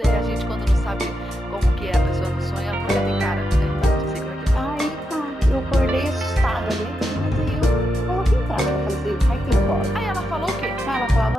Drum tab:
HH |x-x-x-x-x-x-|x-x-x-x-x-x-|x-x-x-x-x-x-|x-x-x-------|
SD |------r-----|------r-----|------r-----|------o-o---|
T2 |------------|------------|------------|---------o--|
FT |------------|------------|------------|----------oo|
BD |o---o-----o-|o---------o-|o---o-----o-|o---o-------|

HH |x-x-x-x-x-x-|x-x-x-x-x-x-|
SD |------r-----|--r---r-----|
T2 |------------|------------|
FT |------------|------------|
BD |o---o-----o-|o---------o-|